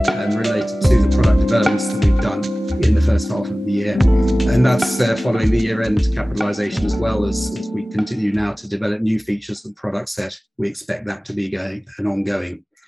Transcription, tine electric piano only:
0.00 0.39 G3 medium
0.00 0.41 D4 medium
0.00 0.42 E4 medium
0.00 0.44 F#4 medium
0.00 0.45 B4 medium
0.81 3.94 G3 medium
0.81 3.96 C4 medium
0.87 3.98 D4 medium
0.87 3.99 E4 medium
0.94 4.01 C5 medium
3.95 6.70 G3 medium
3.95 6.72 B3 medium
4.02 6.73 C4 medium
4.02 6.75 E4 medium
4.08 6.76 A4 medium
6.72 9.86 F#3 medium
6.72 9.88 A3 medium
6.78 9.89 B3 medium
6.78 9.91 D4 medium
6.85 6.89 G#4 medium
6.91 9.96 A4 medium

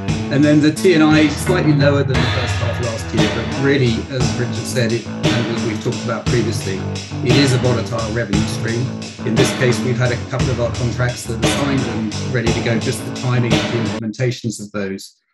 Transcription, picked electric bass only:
0.08 0.39 A2 medium
0.43 0.58 A2 medium
0.76 1.07 A2 medium
1.27 1.58 E2 medium
1.79 1.95 B1 medium
2.14 2.62 E2 medium
2.63 2.80 E2 medium
2.98 3.52 E2 medium
3.50 3.66 E3 medium
3.85 4.01 E2 medium
4.20 4.68 A1 medium
4.72 4.87 A1 medium
5.06 5.57 A1 medium
5.57 5.73 A2 medium
5.91 6.07 A1 medium
6.26 6.74 G1 medium
6.77 6.93 G1 medium
7.11 7.63 G1 medium
7.63 7.79 G2 medium
7.98 8.14 E1 medium
8.33 8.81 A1 medium
8.84 9.00 A1 medium
9.19 9.70 A1 medium
9.70 9.86 A2 medium
10.05 10.21 F#1 medium
10.39 10.87 E1 medium
10.91 11.07 E1 medium
11.25 11.78 E1 medium
11.77 11.93 E2 medium
12.12 12.28 G1 medium
12.46 12.94 A1 medium
12.99 13.14 A1 medium
13.34 13.87 A1 medium
13.86 13.99 A2 medium

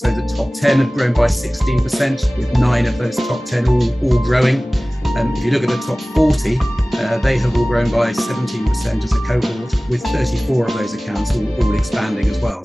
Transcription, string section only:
0.05 4.70 C4 medium
0.05 4.70 A4 medium
0.05 4.70 C5 medium
0.05 4.70 D5 medium
4.74 10.01 G3 medium
4.74 10.01 F4 medium
4.74 7.21 G4 medium
4.74 10.01 A#5 medium
7.22 10.02 G4 medium
10.05 12.51 C4 medium
10.05 12.51 A4 medium
10.05 12.51 C5 medium
10.05 12.51 D5 medium

